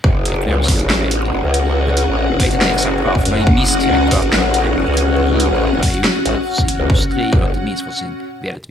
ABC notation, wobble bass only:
X:1
M:4/4
L:1/16
Q:1/4=140
K:F#m
V:1 name="Wobble bass" clef=bass
F,,,4 C,,2 A,,,6 F,,, C,,3- | C,,3 A,,,2 E,,, F,,,6 F,,,2 F,,2 | F,,,4 C,,2 A,,,6 F,,, C,,3- | C,,3 A,,,2 E,,, z4 A,,, z4 C,, |
F,,, z3 F,,,2 z8 z2 |]